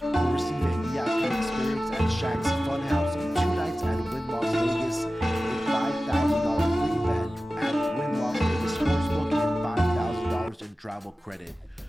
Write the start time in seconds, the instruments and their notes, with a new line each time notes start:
Already playing: tanpura A2 E3 A3, sitar D4 A4
0.14 tanpura E3, sitar F4, tabla tin, tabla ge
0.38 sitar A4
0.61 sitar A4, tabla tin, tabla ge
0.76 tanpura A3
0.84 sitar A4
1.06 sitar E4, tabla tin
1.23 sitar A#3
1.30 sitar A3
1.38 tanpura A3
1.53 sitar A4, tabla tin
1.76 sitar A4, tabla na
1.92 sitar A#3
1.99 tanpura A2, sitar A3, tabla tin, tabla ge
2.23 sitar A4, tabla na
2.35 tabla ke
2.45 sitar C#4, tabla na, tabla ge
2.62 tanpura E3
2.70 tabla te
2.90 sitar D4, tabla na, tabla ge
3.15 sitar A4, tabla te
3.22 tanpura A3
3.35 sitar F4, tabla tin, tabla ge
3.83 tanpura A3, sitar A4, tabla tin, tabla ge
4.06 sitar A4
4.29 sitar A4, tabla tin
4.42 tanpura A2, sitar E4
4.53 sitar E4
4.75 sitar A4, tabla tin
4.97 sitar A4
5.05 tanpura E3
5.21 sitar A3, tabla tin, tabla ge
5.44 sitar A4
5.66 tanpura A3, sitar C#4, tabla na
5.90 sitar A4
6.12 sitar C#4, tabla na, tabla ge
6.25 tanpura A3, sitar D4
6.35 sitar A4, tabla te
6.58 sitar E4, tabla tin, tabla ge
6.75 sitar F4
6.89 tanpura A2
7.04 sitar A4, tabla tin, tabla ge
7.50 tanpura E3, sitar A4, tabla tin
7.62 sitar C#4
7.73 sitar D4, tabla na
7.95 sitar A4, tabla tin
8.10 tanpura A3
8.34 sitar A#3
8.40 sitar A3, tabla tin, tabla ge
8.64 sitar A4, tabla na
8.71 tanpura A3
8.80 sitar D4
8.85 sitar C#4, tabla na, tabla ge
9.10 sitar A4, tabla ge
9.31 tanpura A2, sitar D4, tabla na
9.56 sitar A4
9.77 sitar F4, tabla tin, tabla ge
9.93 tanpura E3
10.01 sitar A4
10.24 sitar A4, tabla tin, tabla ge